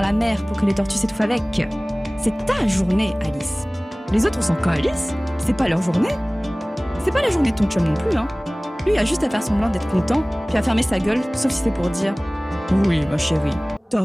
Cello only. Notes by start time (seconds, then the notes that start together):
0.03 F3
0.36 G3
1.03 A3
3.34 C4
3.40 B3
4.08 A3
4.41 C4
5.42 A3
5.77 A3
6.78 B3
7.12 A3
8.80 C4
9.47 B3
9.81 A3
10.48 B3
10.82 C4
12.17 D4
12.69 C4
12.84 B3
13.18 A3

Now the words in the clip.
la mer pour que les tortues s'étouffent avec. C'est ta journée, Alice. Les autres, on s'en Alice. C'est pas leur journée. C'est pas la journée de ton chum non plus, hein. Lui, a juste à faire semblant d'être content, puis à fermer sa gueule, sauf si c'est pour dire Oui, ma chérie, T'as